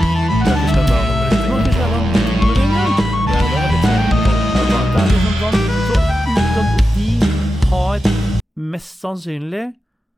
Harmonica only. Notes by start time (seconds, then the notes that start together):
0.02 B5
0.15 A5
0.29 B5
0.43 F#5
0.56 A5
0.70 E5
2.42 C#6
2.73 B5
2.87 C#6
2.99 B5
3.15 C#6
3.27 A5
3.41 B5
3.58 G5
3.72 B5
3.86 F#5
3.98 G5
4.12 D#5
5.53 G4
5.68 B4
5.98 E5
6.11 G5
6.26 B5
6.37 G#5